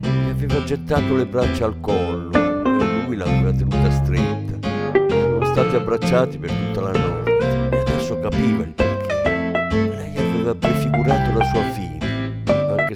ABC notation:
X:1
M:4/4
L:1/8
Q:"Swing" 1/4=130
K:F
V:1 name="Hollow-body jazz guitar"
z8 | z2 [Dd] [Cc] [A,A] z3 | z4 z G B _A | A3 z3 A B |
c c3 z2 c d | e e3 z2 e f | g g3 z2 d e |]
V:2 name="Steel-string acoustic guitar"
[C,G,CEG] z [C,G,CEG] z [C,G,CEG] z [C,G,CEG] z | [F,CFA] z [F,CFA] z [F,CFA] z [F,CFA] z | [_D,_A,_DF_A] z [D,A,DFA] z [D,A,DFA] z [D,A,DFA] z | [D,F,B,DA] z [D,F,B,DA] z [D,F,B,DA] z [D,F,B,DA] z |
[C,G,B,EG] z [C,G,B,EG] z [C,G,B,EG] z [C,G,B,EG] z | [F,A,CEA] z [F,A,CEA] z [F,A,CEA] z [F,A,CEA] z | [C,G,CEG] z [C,G,CEG] z [C,G,CEG] z [C,G,CEG] z |]
V:3 name="Upright bass" clef=bass
C,,2 E,,2 G,,2 E,,2 | F,,2 G,, z F,,2 C,,2 | _D,,2 _A,,,2 G,,,2 F,,,2 | B,,,2 G,,,2 A,,,2 B,,,2 |
C,,2 E,,2 A,, z G,,2 | F,,2 G,,2 F,,2 D,,2 | C,,2 B,,,2 A,,,2 G,,,2 |]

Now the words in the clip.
gli aveva gettato le braccia al collo e lui l'aveva tenuta stretta. Erano stati abbracciati per tutta la notte e adesso capiva il perché. Lei aveva prefigurato la sua fine, anche